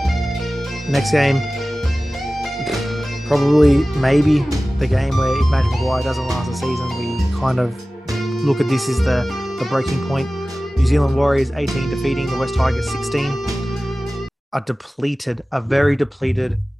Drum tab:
CC |------------|------------|x-----------|------------|
RD |xxxxxxxxxxxx|xxxxxxxxxxxx|------------|------------|
HH |------------|------------|-xxxxxxxxxxx|xxxxxxxxxxxx|
SD |---o-----o-o|---o-----o--|---o-----o-o|---o-----o-o|
BD |o-----o-----|o-----o-----|o-----o-----|o-----o-----|